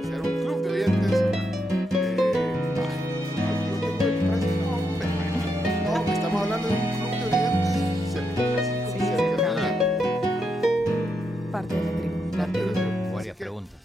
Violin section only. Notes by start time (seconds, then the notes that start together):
2.54 C#4 B4 D#5
4.20 A4 F#5
5.03 G4 D5 F5
5.85 G#4 D#5 F#5
7.52 A4
8.33 B3 D#5